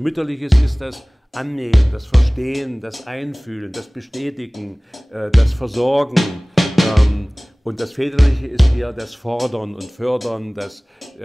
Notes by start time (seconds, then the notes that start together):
0.52 kick, closed hi-hat
0.93 closed hi-hat
1.34 closed hi-hat
1.73 kick, closed hi-hat
2.14 kick, closed hi-hat
2.54 closed hi-hat
2.94 closed hi-hat
3.34 closed hi-hat
3.74 closed hi-hat
4.13 closed hi-hat
4.54 closed hi-hat
4.93 closed hi-hat
5.33 kick, closed hi-hat
5.74 closed hi-hat
6.16 snare
6.57 snare
6.78 snare
6.97 kick, closed hi-hat
7.37 closed hi-hat
7.79 closed hi-hat
8.19 kick, closed hi-hat
8.59 kick, closed hi-hat
9.00 closed hi-hat
9.40 closed hi-hat
9.80 closed hi-hat
10.21 closed hi-hat
10.61 closed hi-hat
11.01 closed hi-hat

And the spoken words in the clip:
mütterliches ist das Annehmen, das Verstehen, das Einfühlen, das Bestätigen, äh, das Versorgen. Und das Väterliche ist eher das Fordern und Fördern, das äh,